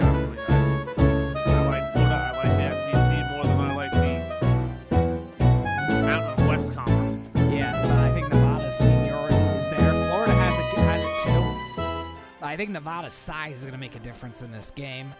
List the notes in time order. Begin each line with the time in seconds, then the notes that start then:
0.00 C#2 C#3 E3 A3 C#4 E4 A4
0.13 B4
0.37 C#5
0.48 C#2 C#3 E3 A3 C#4 E4 A4
0.87 B4
0.97 C#2 C#3 E3 A3 C#4 E4 A4 C#5
1.35 D#5
1.45 C#2 C#3 E3 A3 C#4 E4 A4
1.71 E5
1.94 B1 B2 D#3 F#3 B3 D#4 F#4 F#5
2.33 E5
2.43 F#1 F#2 D#3 F#3 B3 D#4 F#4
2.70 D#5
2.93 B1 B2 D#3 F#3 B3 D#4 F#4 F#5
3.43 F#1 F#2 D#3 F#3 B3 D#4 F#4
3.69 G#5
3.81 F#5
3.92 E2 E3 F#3 B3 E4 F#4
4.06 E5
4.30 D#5
4.41 B1 B2 E3 F#3 B3 E4 F#4 C#5
4.91 E2 E3 F#3 B3 E4 F#4
5.40 B1 B2 E3 F#3 B3 E4 F#4
5.65 G1 G#5
5.71 F#1
5.76 G1 F#5
5.83 G#1
5.88 A1 A2 E3 A3 C#4 E4 A4
6.03 E5
6.28 D#5
6.37 E1 E2 E3 A3 C#4 E4 A4 C#5
6.86 A1 A2 E3 A3 C#4 E4 A4
7.35 E1 E2 E3 A3 C#4 E4 A4
7.60 A1 F#5
7.65 G#1
7.71 A1 E5
7.78 A#1
7.83 B1 B2 E3 G#3 B3 E4 G#4
7.97 D#5
8.21 C#5
8.31 B1 B2 E3 G#3 B3 E4 G#4 B4
8.58 D#5
8.80 B1 B2 D#3 A3 B3 D#4 F#4 A4
9.29 F#1 F#2 D#3 A3 B3 D#4 F#4 A4
9.77 E2 E3 G#3 B3 E4 G#4
10.02 G#5
10.26 B1 B2 E3 G#3 B3 E4 G#4 C#6
10.52 B5
10.76 E2 E3 G#3 B3 E4 G#4 B5
11.02 C#6
11.26 B1 B2 D#3 A3 B3 D#4 F#4 A4 B5
11.77 E2 B3 E4 G#4 E5 B5